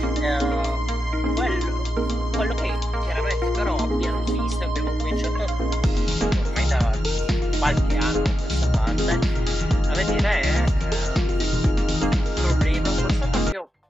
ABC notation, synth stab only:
X:1
M:4/4
L:1/16
Q:"Swing 16ths" 1/4=124
K:Fphr
V:1 name="Synth stab"
[B,CDEA]3 [B,CDEA]6- [B,CDEA] [B,CDEA]6 | [B,CDEA]3 [B,CDEA]12- [B,CDEA] | [B,CDEA]3 [B,CDEA]6- [B,CDEA] [B,CDEA]4 [B,CDEA] z | [A,CEFA]3 [A,CEFA]12- [A,CEFA] |
[A,CEFA]3 [A,CEFA]6- [A,CEFA] [A,CEFA]6 | [A,CEFA]3 [A,CEFA]12- [A,CEFA] | [A,CEFA]3 [A,CEFA]6- [A,CEFA] [A,CEFA]4 [A,CEFA] z |]